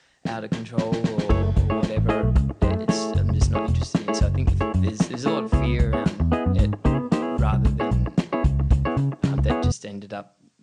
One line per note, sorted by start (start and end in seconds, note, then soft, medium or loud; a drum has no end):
0.25 snare soft
0.52 snare medium
0.78 snare medium
0.92 snare medium
1.04 snare medium
1.18 snare medium
1.29 1.51 F#1 medium
1.29 1.49 A3 medium
1.29 1.44 E4 medium
1.29 1.43 G#4 medium
1.29 1.43 C#5 medium
1.29 kick medium
1.29 crash medium
1.44 muted clean electric guitar stroke soft
1.56 1.68 F#1 medium
1.56 muted clean electric guitar stroke soft
1.56 kick medium
1.56 closed hi-hat medium
1.70 1.81 A3 medium
1.70 1.82 E4 medium
1.70 1.82 G#4 medium
1.70 1.83 C#5 medium
1.83 muted picked electric bass stroke soft
1.83 snare medium
1.83 closed hi-hat medium
1.97 2.07 A1 medium
1.97 muted clean electric guitar stroke soft
2.09 2.28 A3 medium
2.09 2.23 E4 medium
2.09 2.22 G#4 medium
2.09 2.23 D#5 loud
2.09 closed hi-hat medium
2.23 2.36 B1 medium
2.23 muted clean electric guitar stroke soft
2.35 2.47 C#2 medium
2.35 muted clean electric guitar stroke soft
2.35 kick medium
2.35 closed hi-hat medium
2.49 muted clean electric guitar stroke soft
2.62 2.74 F#2 medium
2.62 2.83 A3 medium
2.62 2.76 E4 medium
2.62 2.75 G#4 medium
2.62 2.74 C#5 medium
2.62 kick medium
2.62 closed hi-hat medium
2.76 muted clean electric guitar stroke soft
2.88 3.13 A3 medium
2.88 3.13 E4 medium
2.88 3.13 G#4 medium
2.88 3.14 C#5 medium
2.88 snare loud
2.88 closed hi-hat loud
3.03 closed hi-hat soft
3.15 3.26 F#1 medium
3.15 muted clean electric guitar stroke soft
3.15 closed hi-hat medium
3.29 3.39 F1 medium
3.29 muted clean electric guitar stroke soft
3.41 3.53 F#1 loud
3.41 muted clean electric guitar stroke soft
3.41 kick loud
3.41 closed hi-hat medium
3.55 3.66 A3 medium
3.55 3.67 E4 medium
3.55 3.67 G#4 medium
3.55 3.68 C#5 medium
3.68 3.79 E1 medium
3.68 closed hi-hat medium
3.82 muted clean electric guitar stroke soft
3.94 muted clean electric guitar stroke soft
3.94 snare medium
3.94 closed hi-hat medium
4.08 4.19 A3 medium
4.08 4.20 E4 medium
4.08 4.21 G#4 medium
4.08 4.21 C#5 medium
4.21 4.42 F#1 medium
4.21 kick medium
4.21 closed hi-hat medium
4.35 muted clean electric guitar stroke soft
4.47 4.59 F#1 loud
4.47 muted clean electric guitar stroke soft
4.47 kick medium
4.47 closed hi-hat medium
4.61 4.73 A3 medium
4.61 4.73 E4 medium
4.61 4.73 G#4 medium
4.61 4.74 C#5 medium
4.74 4.85 F#2 medium
4.74 closed hi-hat medium
4.87 muted clean electric guitar stroke soft
5.00 muted clean electric guitar stroke soft
5.00 snare loud
5.00 closed hi-hat loud
5.14 muted clean electric guitar stroke soft
5.26 5.45 A3 medium
5.26 5.40 E4 medium
5.26 5.39 G#4 medium
5.26 5.39 C#5 medium
5.26 closed hi-hat medium
5.40 muted clean electric guitar stroke soft
5.52 5.74 C#2 loud
5.52 5.72 B3 medium
5.52 5.67 E4 medium
5.52 5.66 G#4 medium
5.52 5.65 C#5 medium
5.52 kick loud
5.52 closed hi-hat medium
5.67 muted clean electric guitar stroke soft
5.79 5.91 C#2 medium
5.79 muted clean electric guitar stroke soft
5.79 kick medium
5.79 closed hi-hat medium
5.93 6.04 B3 medium
5.93 6.05 E4 medium
5.93 6.05 G#4 medium
5.93 6.06 C#5 medium
6.06 muted picked electric bass stroke soft
6.06 snare medium
6.06 closed hi-hat medium
6.20 6.30 E2 medium
6.20 muted clean electric guitar stroke soft
6.32 6.51 B3 medium
6.32 6.46 E4 medium
6.32 6.46 G#4 medium
6.32 6.46 D#5 medium
6.32 closed hi-hat medium
6.46 6.56 F#2 medium
6.46 muted clean electric guitar stroke soft
6.58 6.70 G#2 medium
6.58 muted clean electric guitar stroke soft
6.58 kick medium
6.58 closed hi-hat medium
6.73 muted clean electric guitar stroke medium
6.85 6.97 C#3 medium
6.85 7.06 B3 medium
6.85 7.00 E4 medium
6.85 6.99 G#4 loud
6.85 6.98 C#5 medium
6.85 kick medium
6.85 closed hi-hat medium
7.00 muted clean electric guitar stroke soft
7.12 7.36 B3 medium
7.12 7.37 E4 medium
7.12 7.37 G#4 medium
7.12 7.37 C#5 medium
7.12 snare loud
7.12 closed hi-hat loud
7.38 7.50 C#2 medium
7.38 closed hi-hat medium
7.52 7.65 C2 medium
7.52 muted clean electric guitar stroke soft
7.65 7.76 C#2 loud
7.65 muted clean electric guitar stroke soft
7.65 kick loud
7.65 closed hi-hat medium
7.80 7.91 B3 medium
7.80 7.91 E4 medium
7.80 7.91 G#4 medium
7.80 7.92 C#5 medium
7.91 8.02 B1 medium
7.91 muted clean electric guitar stroke soft
7.91 closed hi-hat medium
8.06 muted clean electric guitar stroke medium
8.18 muted clean electric guitar stroke soft
8.18 snare loud
8.18 closed hi-hat medium
8.33 8.44 B3 medium
8.33 8.44 E4 medium
8.33 8.45 G#4 medium
8.33 8.45 C#5 medium
8.44 8.65 C#2 medium
8.44 kick loud
8.44 closed hi-hat medium
8.60 muted clean electric guitar stroke soft
8.71 8.82 C#2 medium
8.71 muted clean electric guitar stroke soft
8.71 kick loud
8.71 closed hi-hat medium
8.85 8.97 B3 medium
8.85 8.98 E4 medium
8.85 8.98 G#4 medium
8.85 8.98 C#5 medium
8.97 9.08 C#3 medium
8.97 closed hi-hat medium
9.12 muted clean electric guitar stroke soft
9.24 9.35 C#3 medium
9.24 snare loud
9.24 closed hi-hat loud
9.38 9.47 C#2 medium
9.38 muted clean electric guitar stroke soft
9.50 9.69 B3 medium
9.50 9.64 E4 medium
9.50 9.64 G#4 medium
9.50 9.63 C#5 medium
9.50 closed hi-hat medium
9.64 9.72 F1 medium
9.64 muted clean electric guitar stroke soft